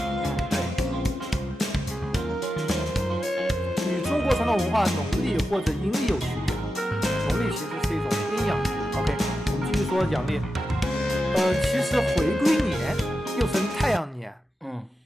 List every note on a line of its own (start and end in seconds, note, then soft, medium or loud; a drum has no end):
0.00 0.16 C#2 loud
0.00 0.11 G#3 medium
0.00 0.11 C4 medium
0.00 0.48 F5 medium
0.10 0.53 G#3 medium
0.10 0.53 C4 medium
0.10 0.53 C#4 medium
0.10 0.53 F4 medium
0.10 0.18 B4 medium
0.10 muted clean electric guitar stroke soft
0.18 0.56 C5 medium
0.22 0.44 C#2 medium
0.22 0.35 G#3 medium
0.22 0.35 C4 medium
0.22 0.35 G#4 medium
0.22 closed hi-hat medium
0.37 0.49 G#3 medium
0.37 0.48 C4 medium
0.37 0.48 F4 medium
0.37 kick medium
0.50 0.71 F2 medium
0.50 0.65 G#3 medium
0.50 0.65 C4 medium
0.50 0.64 F4 medium
0.50 snare loud
0.50 closed hi-hat medium
0.65 muted clean electric guitar stroke soft
0.78 1.08 A#1 medium
0.78 1.47 G#3 medium
0.78 1.47 C4 medium
0.78 1.48 C#4 medium
0.78 1.48 F4 medium
0.78 1.48 C5 medium
0.78 muted clean electric guitar stroke soft
0.78 kick medium
0.78 closed hi-hat medium
0.93 1.03 G#3 soft
0.93 1.03 C4 medium
0.93 1.03 F4 medium
1.05 muted clean electric guitar stroke soft
1.05 kick medium
1.05 closed hi-hat medium
1.20 1.32 G#3 medium
1.20 1.33 C4 medium
1.20 1.33 F4 medium
1.20 snare soft
1.32 1.52 C2 medium
1.32 muted clean electric guitar stroke soft
1.32 kick medium
1.32 closed hi-hat medium
1.47 muted clean electric guitar stroke soft
1.60 muted clean electric guitar stroke soft
1.60 snare loud
1.60 closed hi-hat medium
1.75 1.83 C#2 medium
1.75 muted clean electric guitar stroke soft
1.75 kick medium
1.87 1.97 C2 medium
1.87 2.17 G#4 medium
1.87 closed hi-hat medium
2.02 2.10 C#2 medium
2.02 muted clean electric guitar stroke soft
2.13 2.34 D#2 loud
2.13 2.23 F#3 medium
2.13 2.29 F#3 medium
2.13 2.23 C#4 medium
2.13 2.29 C#4 medium
2.13 2.23 D#4 medium
2.13 2.23 F4 medium
2.13 2.29 F4 medium
2.13 2.23 A#4 medium
2.13 2.71 A#4 medium
2.13 kick loud
2.13 closed hi-hat medium
2.28 2.70 F#3 medium
2.28 2.70 C#4 medium
2.28 2.70 D#4 medium
2.28 2.71 F4 medium
2.28 2.70 A#4 medium
2.28 muted clean electric guitar stroke soft
2.42 2.53 F#3 medium
2.42 2.53 C#4 medium
2.42 2.54 F4 medium
2.42 closed hi-hat medium
2.56 2.65 D#3 medium
2.56 2.67 F#3 soft
2.56 2.66 C#4 medium
2.56 2.66 F4 medium
2.56 snare soft
2.68 2.88 D#2 medium
2.68 2.83 F#3 medium
2.68 2.84 C#4 medium
2.68 2.82 F4 medium
2.68 3.25 C5 medium
2.68 snare loud
2.68 closed hi-hat medium
2.83 muted clean electric guitar stroke soft
2.83 snare soft
2.95 3.15 F#2 medium
2.95 3.64 F#3 medium
2.95 3.65 C#4 medium
2.95 3.65 D#4 medium
2.95 3.65 F4 medium
2.95 3.65 A#4 medium
2.95 muted clean electric guitar stroke soft
2.95 kick medium
2.95 closed hi-hat medium
3.10 3.21 F#3 medium
3.10 3.20 C#4 medium
3.10 3.20 F4 medium
3.23 3.52 C#5 loud
3.23 muted clean electric guitar stroke soft
3.23 closed hi-hat medium
3.37 3.49 F#3 medium
3.37 3.50 C#4 medium
3.37 3.50 F4 medium
3.49 3.69 F2 medium
3.49 4.07 C5 medium
3.49 muted clean electric guitar stroke soft
3.49 kick medium
3.49 closed hi-hat medium
3.65 muted clean electric guitar stroke soft
3.77 3.88 F3 medium
3.77 4.21 G3 medium
3.77 4.21 C4 medium
3.77 4.22 E4 medium
3.77 4.22 F4 medium
3.77 4.22 A4 medium
3.77 muted clean electric guitar stroke soft
3.77 snare loud
3.77 closed hi-hat medium
3.92 muted clean electric guitar stroke soft
4.04 4.15 F2 medium
4.04 4.19 A3 medium
4.04 4.18 E4 medium
4.04 4.17 G4 medium
4.04 4.86 D#5 loud
4.04 closed hi-hat medium
4.18 4.28 D2 medium
4.18 muted clean electric guitar stroke soft
4.30 4.50 E2 loud
4.30 4.40 F#3 medium
4.30 4.46 G#3 medium
4.30 4.40 B3 medium
4.30 4.41 D#4 medium
4.30 4.46 D#4 medium
4.30 4.41 E4 medium
4.30 4.45 F#4 medium
4.30 4.41 G#4 medium
4.30 kick loud
4.30 closed hi-hat medium
4.46 4.88 F#3 medium
4.46 4.88 B3 medium
4.46 4.88 D#4 medium
4.46 4.88 E4 medium
4.46 4.88 G#4 medium
4.46 muted clean electric guitar stroke soft
4.58 4.87 E2 medium
4.58 4.70 G#3 medium
4.58 4.70 D#4 medium
4.58 4.71 G#4 medium
4.58 closed hi-hat medium
4.73 4.83 G#3 soft
4.73 4.83 D#4 medium
4.73 4.83 F#4 medium
4.85 5.05 F#2 medium
4.85 5.00 G#3 medium
4.85 5.00 D#4 medium
4.85 4.98 F#4 medium
4.85 snare loud
4.85 closed hi-hat medium
5.00 muted clean electric guitar stroke soft
5.12 5.42 B1 medium
5.12 5.82 F#3 medium
5.12 5.82 B3 medium
5.12 5.82 D#4 medium
5.12 5.82 E4 medium
5.12 5.82 G#4 medium
5.12 muted clean electric guitar stroke soft
5.12 kick medium
5.12 closed hi-hat medium
5.27 5.37 G#3 soft
5.27 5.37 D#4 medium
5.27 5.37 F#4 medium
5.39 muted clean electric guitar stroke soft
5.39 kick medium
5.39 closed hi-hat medium
5.54 5.66 G#3 medium
5.54 5.67 D#4 medium
5.54 5.67 F#4 medium
5.66 5.86 C#2 medium
5.66 muted clean electric guitar stroke soft
5.66 kick medium
5.66 closed hi-hat medium
5.82 muted clean electric guitar stroke soft
5.93 muted clean electric guitar stroke soft
5.93 snare loud
5.93 closed hi-hat medium
6.08 6.17 D#2 medium
6.08 muted clean electric guitar stroke soft
6.08 kick medium
6.21 6.36 E1 medium
6.21 6.36 G#3 medium
6.21 6.36 D#4 medium
6.21 6.35 F#4 medium
6.21 closed hi-hat medium
6.36 6.49 F#1 medium
6.36 6.46 G#3 soft
6.36 6.46 D#4 soft
6.36 6.46 G#4 medium
6.48 6.68 G#1 medium
6.48 6.57 F#3 medium
6.48 6.58 A#3 medium
6.48 6.63 C4 medium
6.48 6.58 C4 medium
6.48 6.58 D#4 medium
6.48 6.63 F#4 medium
6.48 6.58 G#4 medium
6.48 6.62 A#4 medium
6.48 kick loud
6.48 closed hi-hat medium
6.62 7.04 F#3 medium
6.62 7.04 A#3 medium
6.62 7.05 C4 medium
6.62 7.05 D#4 medium
6.62 7.05 G#4 medium
6.62 muted clean electric guitar stroke soft
6.75 6.87 C4 medium
6.75 6.87 F#4 medium
6.75 6.88 A#4 medium
6.75 7.02 A#4 medium
6.75 closed hi-hat medium
6.90 7.00 G#2 medium
6.90 7.01 C4 soft
6.90 7.00 F#4 medium
6.90 7.00 A#4 medium
7.02 7.30 G#1 medium
7.02 7.17 C4 medium
7.02 7.17 F#4 medium
7.02 7.17 A#4 medium
7.02 7.34 C5 loud
7.02 snare loud
7.02 closed hi-hat medium
7.18 muted clean electric guitar stroke soft
7.18 snare soft
7.30 7.49 A#1 medium
7.30 7.99 F#3 medium
7.30 7.99 A#3 medium
7.30 7.99 C4 medium
7.30 7.99 D#4 medium
7.30 7.99 G#4 medium
7.30 7.52 A#4 medium
7.30 muted clean electric guitar stroke soft
7.30 kick medium
7.30 closed hi-hat medium
7.45 7.55 C4 medium
7.45 7.55 F#4 medium
7.45 7.54 A#4 medium
7.51 7.59 G4 medium
7.56 10.29 G#4 loud
7.56 muted clean electric guitar stroke soft
7.56 closed hi-hat medium
7.71 7.83 C4 medium
7.71 7.84 F#4 medium
7.71 7.84 A#4 medium
7.83 8.03 G#1 medium
7.83 muted clean electric guitar stroke soft
7.83 kick medium
7.83 closed hi-hat medium
7.99 muted clean electric guitar stroke soft
8.11 8.22 G#2 medium
8.11 muted clean electric guitar stroke soft
8.11 snare loud
8.11 closed hi-hat medium
8.25 muted clean electric guitar stroke soft
8.37 8.49 G#1 medium
8.37 8.52 C4 medium
8.37 8.52 F#4 medium
8.37 8.52 A#4 medium
8.37 closed hi-hat medium
8.53 8.62 F#1 medium
8.53 muted clean electric guitar stroke soft
8.64 8.85 G#1 loud
8.64 8.74 F#3 medium
8.64 8.74 A#3 medium
8.64 8.80 C4 medium
8.64 8.74 C4 medium
8.64 8.75 D#4 medium
8.64 8.80 F#4 medium
8.64 8.75 G#4 medium
8.64 8.79 A#4 medium
8.64 kick medium
8.64 closed hi-hat medium
8.79 9.21 F#3 medium
8.79 9.21 A#3 medium
8.79 9.21 C4 medium
8.79 9.21 D#4 medium
8.79 9.22 G#4 medium
8.79 muted clean electric guitar stroke soft
8.92 9.12 G#1 medium
8.92 9.04 C4 medium
8.92 9.04 F#4 medium
8.92 9.05 C5 medium
8.92 closed hi-hat medium
9.07 9.18 C4 medium
9.07 9.17 F#4 medium
9.07 9.17 A#4 medium
9.07 kick medium
9.19 9.39 A#1 medium
9.19 9.34 C4 medium
9.19 9.35 F#4 medium
9.19 9.34 A#4 medium
9.19 snare loud
9.19 closed hi-hat medium
9.35 muted clean electric guitar stroke soft
9.45 9.66 F1 medium
9.45 10.15 F#3 medium
9.45 10.15 A#3 medium
9.45 10.15 C4 medium
9.45 10.16 D#4 medium
9.45 10.16 G#4 medium
9.45 muted clean electric guitar stroke soft
9.45 kick medium
9.45 closed hi-hat medium
9.62 9.72 C4 medium
9.62 9.72 F#4 medium
9.62 9.71 A#4 medium
9.74 9.84 F#1 medium
9.74 muted clean electric guitar stroke soft
9.74 kick medium
9.74 snare medium
9.89 10.00 C4 medium
9.89 10.01 F#4 medium
9.89 10.01 A#4 medium
10.01 10.12 G#1 medium
10.01 muted clean electric guitar stroke soft
10.01 high tom medium
10.16 10.25 A#1 medium
10.16 muted clean electric guitar stroke soft
10.16 high tom medium
10.28 10.39 C2 medium
10.28 muted clean electric guitar stroke soft
10.28 mid tom medium
10.43 10.51 A#1 medium
10.43 muted clean electric guitar stroke soft
10.55 10.70 C4 medium
10.55 10.69 F#4 medium
10.55 10.69 A#4 medium
10.55 floor tom medium
10.69 10.79 G#1 medium
10.69 10.80 C4 soft
10.69 10.80 F#4 medium
10.69 10.79 C5 medium
10.69 floor tom medium
10.81 11.25 C#2 medium
10.81 11.00 F3 medium
10.81 11.00 G#3 medium
10.81 10.97 C4 medium
10.81 11.00 C4 medium
10.81 11.00 C#4 medium
10.81 10.96 F4 medium
10.81 11.00 G#4 medium
10.81 10.96 G#4 medium
10.81 11.39 C5 loud
10.81 kick loud
10.81 crash medium
10.97 muted clean electric guitar stroke soft
11.09 11.78 F3 medium
11.09 11.79 G#3 medium
11.09 11.21 C4 medium
11.09 11.79 C#4 medium
11.09 11.21 F4 medium
11.09 11.79 G#4 medium
11.09 11.21 G#4 medium
11.09 closed hi-hat medium
11.24 11.33 C2 medium
11.24 11.34 C4 soft
11.24 11.34 F4 medium
11.24 11.34 G#4 medium
11.36 11.51 C4 medium
11.36 11.51 F4 medium
11.36 11.50 G#4 medium
11.36 11.91 C#5 loud
11.36 snare loud
11.36 closed hi-hat medium
11.52 11.60 C#2 medium
11.52 muted clean electric guitar stroke soft
11.52 snare soft
11.64 11.83 C#3 medium
11.64 muted clean electric guitar stroke soft
11.64 kick medium
11.64 open hi-hat medium
11.79 11.89 C4 medium
11.79 11.89 F4 medium
11.79 11.88 G#4 medium
11.91 12.10 C#2 medium
11.91 12.23 C#5 loud
11.91 muted clean electric guitar stroke soft
11.91 closed hi-hat medium
12.06 12.17 C4 medium
12.06 12.18 F4 medium
12.06 12.18 G#4 medium
12.06 snare soft
12.17 12.37 D#2 medium
12.17 12.69 F3 medium
12.17 12.69 G#3 medium
12.17 12.69 C4 medium
12.17 12.69 C#4 medium
12.17 12.69 G#4 medium
12.17 muted clean electric guitar stroke soft
12.17 kick medium
12.17 closed hi-hat medium
12.21 12.76 C5 loud
12.33 muted clean electric guitar stroke soft
12.45 muted clean electric guitar stroke soft
12.45 snare loud
12.45 closed hi-hat medium
12.60 12.68 F2 medium
12.60 muted clean electric guitar stroke soft
12.60 kick medium
12.71 12.82 F1 medium
12.71 12.86 C4 medium
12.71 12.86 F4 medium
12.71 12.84 G#4 medium
12.71 13.04 A#4 medium
12.71 open hi-hat medium
12.86 12.96 F#1 medium
12.86 muted clean electric guitar stroke soft
12.98 13.18 F1 loud
12.98 13.17 F3 medium
12.98 13.17 G#3 medium
12.98 13.13 C4 medium
12.98 13.17 C4 medium
12.98 13.17 D#4 medium
12.98 13.13 D#4 medium
12.98 13.17 G#4 medium
12.98 13.12 G#4 medium
12.98 kick loud
12.98 closed hi-hat medium
13.02 13.55 G#4 loud
13.14 muted clean electric guitar stroke soft
13.25 13.95 F3 medium
13.25 13.95 G#3 medium
13.25 13.37 C4 medium
13.25 13.95 C4 medium
13.25 13.38 D#4 medium
13.25 13.95 D#4 medium
13.25 13.34 F#4 medium
13.25 13.38 A#4 medium
13.25 closed hi-hat medium
13.33 13.97 G#4 medium
13.40 13.50 F1 medium
13.40 13.51 C4 soft
13.40 13.51 D#4 medium
13.40 13.50 G#4 medium
13.40 kick medium
13.52 13.68 C4 medium
13.52 13.68 D#4 medium
13.52 13.68 G#4 medium
13.52 snare loud
13.52 closed hi-hat medium
13.57 13.97 G#4 medium
13.69 muted clean electric guitar stroke medium
13.69 snare soft
13.80 13.97 G#1 medium
13.80 muted clean electric guitar stroke soft
13.80 kick medium
13.80 open hi-hat medium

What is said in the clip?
嗯，对，与中国传统文化农历或者阴历有区别。农历其实是一种阴阳历。OK，我们继续说阳历。嗯，其实回归年又称太阳年，嗯，